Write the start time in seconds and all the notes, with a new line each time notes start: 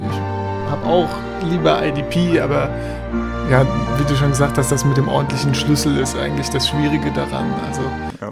Already playing: G1 G2 G3 A#3 D4 G4 D5
0.08 A#3 D4 G4 A4 C5 A5 A#5
0.27 G3 A#3 G5
0.46 A#3 D4 A#5
0.64 G3 A#3 G5
0.82 A#1 A#2 A#3 D4 G4 A#4 G5 A#5
1.01 G3 A#3 G5
1.20 A#3 D4 A#5
1.39 G3 A#3 G5
1.57 A#3 D4 G4 D5 A#5
1.75 G3 A#3 G5
1.92 A#3 D4 A#5
2.11 G3 A#3 G5
2.30 A#3 D4 G4 F5 A#5
2.48 G3 A#3 G5
2.70 A#3 D4 G5 A#5
2.91 G3 A#3 G5
3.12 A#1 A#2 F3 A#3 D4 F4 D5 F5 D6
3.31 A#3 F4 F5
3.50 F3 D4 D5 A#5
3.68 A#3 F4 F5
3.86 F3 A#3 D4 F4 A#4 D5 G5
4.03 A#3 F4 F5
4.21 F3 D4 D5
4.38 A#3 F4 F5
4.56 F3 A#3 D4 F4 A#4 C5 D5 C6
4.73 A#3 F4 F5
4.91 F3 D4 D5
5.09 A#3 F4 A4 F5 A5
5.27 D2 D3 F3 D4 A#4 D5 F5 A#5
5.46 A#3 F4 F5
5.63 F3 D4 D5
5.81 A#3 F4 F5
5.99 F3 A#3 D4 F4 A#4 D5 F5 A#5
6.18 A#3 F4 F5
6.36 F3 D4 D5
6.53 A#3 F4 F5
6.69 F3 A#3 D4 F4 A#4 D5 A5
6.86 A#3 F4 F5
7.03 F3 D4 D5
7.21 A#3 F4 A4 F5 A5
7.37 D#2 D#3 G3 A#3 D#4 G4 G5
7.56 A#3 A#4 D#5
7.73 G3 G4 G5
7.92 A#3 A#4 D#5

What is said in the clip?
Ich habe auch lieber IDP, aber ja, wie du schon gesagt hast, das mit dem ordentlichen Schlüssel ist eigentlich das Schwierige daran. Also ja.